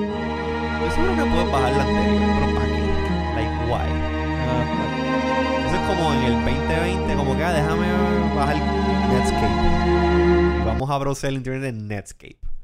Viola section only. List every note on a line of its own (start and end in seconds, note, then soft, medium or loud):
0.00 0.10 G#4 medium
0.10 1.47 A#4 medium
1.48 2.86 G#4 medium
2.86 3.08 G4 medium
3.09 3.32 F4 medium
3.32 3.77 D#4 medium
3.78 4.76 D#4 medium
4.78 5.71 C5 loud
5.73 7.07 A#4 medium
7.07 7.51 G4 medium
7.52 8.37 G#4 medium
8.40 9.25 G4 medium
9.27 10.80 F4 loud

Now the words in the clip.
Yeah. Estoy seguro que puedes bajar la anterior, pero ¿para qué? Like, why? Ah, ¿para qué? Eso es como en el 2020, como que ah, déjame bajar Netscape. Y vamos a browser el internet en Netscape.